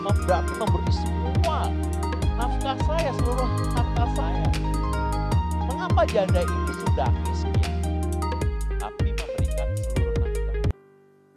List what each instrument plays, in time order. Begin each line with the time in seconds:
Already playing: felt piano F3 G3 D#4 F4, string section D#4 G4 A#4 F5
0.00 synth keys D6
0.09 808-style bass D#2, felt piano D#4, synth bell F6, kick, closed hi-hat
0.16 synth keys D#6, closed hi-hat
0.22 closed hi-hat
0.28 felt piano F4, synth keys C6, synth bell G6, closed hi-hat
0.38 808-style bass D2
0.48 felt piano G3, synth bell F6, closed hi-hat
0.54 closed hi-hat
0.61 closed hi-hat
0.67 808-style bass D#2, felt piano F3, synth keys A#5, kick, closed hi-hat
0.87 808-style bass D#2, felt piano D#4, kick
0.96 synth keys G#5
1.06 felt piano F4, synth keys A#5, closed hi-hat
1.25 felt piano G3, synth keys G5
1.35 808-style bass D#2, kick
1.44 felt piano F3, synth keys F5, clap, closed hi-hat
1.64 felt piano D#4, synth keys G5, closed hi-hat
1.83 felt piano F4, closed hi-hat
1.93 closed hi-hat
2.03 felt piano G3, synth keys A#5, synth bell D#6, closed hi-hat
2.12 cross-stick
2.22 808-style bass G#1, felt piano G#2, string section G#4 C5 G#5, synth keys G#5, kick, closed hi-hat
2.42 felt piano C4, closed hi-hat
2.51 synth keys G5
2.61 felt piano D#4, synth keys G#5, closed hi-hat
2.80 808-style bass G#1, felt piano D#3, synth keys A#5, kick
3.00 felt piano G#2, clap, closed hi-hat
3.09 synth keys C6
3.19 808-style bass G#1, felt piano C4, synth bell D6, kick, closed hi-hat
3.25 synth keys D#6, closed hi-hat
3.32 closed hi-hat
3.38 felt piano D#4, synth keys C6, synth bell D#6, closed hi-hat
3.48 808-style bass G#2
3.58 felt piano D#3, synth bell D6, closed hi-hat
3.62 808-style bass G#1, closed hi-hat
3.71 closed hi-hat
3.77 808-style bass G#1, felt piano G#2, synth keys A#5, kick, closed hi-hat
3.96 808-style bass G#1, felt piano C4, kick
4.06 synth keys G#5
4.16 felt piano D#4, synth keys A#5, closed hi-hat
4.35 felt piano D#3, synth keys G#5
4.45 808-style bass G#1, kick
4.54 felt piano G#2, clap, closed hi-hat
4.64 synth keys A#5
4.74 felt piano C4, synth bell D#6, closed hi-hat
4.83 808-style bass C2, synth keys C6
4.93 felt piano D#4, synth keys A#5, synth bell F6, closed hi-hat
5.08 808-style bass G#1
5.12 felt piano D#3, synth keys G#5, synth bell D#6, closed hi-hat
5.31 808-style bass D#2, felt piano F3, string section D#4 G4 A#4 F5, synth keys A#5, kick, closed hi-hat
5.51 felt piano D#4, closed hi-hat
5.61 808-style bass D2, synth keys G#5
5.71 felt piano F4, synth keys A#5, closed hi-hat
5.90 808-style bass D#2, felt piano G3, synth keys C6, kick
6.09 felt piano F3, clap, closed hi-hat
6.19 synth keys D6
6.29 808-style bass D#2, felt piano D#4, synth bell F6, kick, closed hi-hat
6.35 synth keys D#6, closed hi-hat
6.42 closed hi-hat
6.48 felt piano F4, synth keys C6, synth bell G6, closed hi-hat
6.58 808-style bass D2
6.67 felt piano G3, synth bell F6, closed hi-hat
6.74 closed hi-hat
6.80 closed hi-hat
6.86 808-style bass D#2, felt piano F3, synth keys A#5, kick, closed hi-hat
7.06 808-style bass D#2, felt piano D#4, kick
7.16 synth keys G#5
7.25 felt piano F4, synth keys A#5, closed hi-hat
7.45 felt piano G3, synth keys G5
7.54 808-style bass D#2, kick
7.64 felt piano F3, synth keys F5, clap, closed hi-hat
7.83 felt piano D#4, synth keys G5, closed hi-hat
8.02 felt piano F4, closed hi-hat
8.12 closed hi-hat
8.22 felt piano G3, synth keys A#5, synth bell D#6, closed hi-hat
8.32 cross-stick
8.41 808-style bass G#1, synth keys G#4, kick, closed hi-hat
8.61 closed hi-hat
8.71 synth keys G4
8.80 synth keys G#4, closed hi-hat
8.99 808-style bass G#1, synth keys A#4, kick
9.19 clap, closed hi-hat
9.29 synth keys C5
9.38 808-style bass G#1, kick, closed hi-hat
9.45 synth keys D#5, closed hi-hat
9.51 closed hi-hat
9.58 synth keys C5, closed hi-hat
9.67 808-style bass G#2
9.77 closed hi-hat
9.82 808-style bass G#1, closed hi-hat
9.90 closed hi-hat
9.96 808-style bass G#1, synth keys A#4, kick, closed hi-hat
10.16 808-style bass G#1, kick
10.25 synth keys G#4
10.35 synth keys A#4, closed hi-hat
10.54 synth keys G#4
10.64 808-style bass G#1, kick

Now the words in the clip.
berarti memberi semua nafkah saya, seluruh harta saya? Mengapa janda ini sudah miskin, tapi memberikan seluruh nafkahnya?